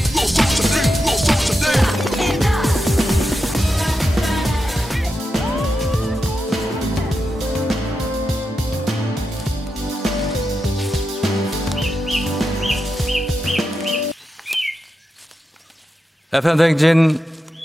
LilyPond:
<<
  \new Staff \with { instrumentName = "Soft synth lead" } { \time 4/4 \key g \mixolydian \tempo 4 = 102 r8 e''4. d''8. c''8. b'8 | a'8 g'4. r2 | r4 d''8 c''8 a'8 a'4 g'8 | a'8 c''4 c''4. r4 |
r4 d''8 b'8 g'4. a'8 | b'2. d''8 d''8 | }
  \new Staff \with { instrumentName = "Analog synth pad" } { \time 4/4 \key g \mixolydian << { d'1~ | d'1 | e'1 | d'1~ |
d'1~ | d'1 | } \\ { <b, g>1~ | <b, g>1 | <a c'>1~ | <a c'>1 |
<g b>1~ | <g b>1 | } >> }
  \new Staff \with { instrumentName = "Detuned saw bass" } { \clef bass \time 4/4 \key g \mixolydian g,,8 g,,8 g,,8 g,,8 g,8 g,,8 g,8 g,,8 | g,,8 g,,8 g,,8 g,,8 g,8 g,,8 g,8 g,,8 | a,,8 a,,8 a,,8 a,,8 a,8 a,,8 a,8 a,,8 | a,,8 a,,8 a,,8 a,,8 a,8 a,,8 a,8 a,,8 |
g,,8 g,,8 g,,8 g,,8 g,8 g,,8 g,8 g,,8 | g,,8 g,,8 g,,8 g,,8 g,,8 g,,8 r4 | }
  \new DrumStaff \with { instrumentName = "Drums" } \drummode { \time 4/4 <hh bd>8 hh16 hh16 <hh sn>8 <hh bd>16 hh16 <hh bd>8 <hh bd>16 hh16 <hh sn>8 hh16 <hh toml>16 | <hh bd>8 hh16 <hh toml>16 <hh sn>8 <hh bd>16 hh16 <hh bd>16 hh16 <hh bd>16 <hh sn toml>16 <hh sn>8 <hh bd>16 hh16 | <hh bd>8 hh16 hh16 <hh sn>8 <hh bd>16 hh16 <hh bd>8 <hh bd>16 hh16 <hh sn>8 hh16 <hh toml>16 | <hh bd>8 hh16 <hh toml>16 <hh sn>8 <hh bd>16 hh16 <hh bd>8 <hh bd>16 <hh toml>16 <hh sn>8 <hh bd>16 hh16 |
<hh bd>8 hh16 hh16 <hh sn>8 <hh bd>16 hh16 <hh bd>8 <hh bd>16 hh16 <hh sn>8 hh16 <hh toml>16 | <hh bd>8 hh16 <hh toml>16 <hh sn>16 hh16 <hh bd>16 hh16 <hh bd>8 <hh bd>16 <hh sn toml>16 <hh sn>8 hh16 hh16 | }
>>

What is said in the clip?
고 FM 댕진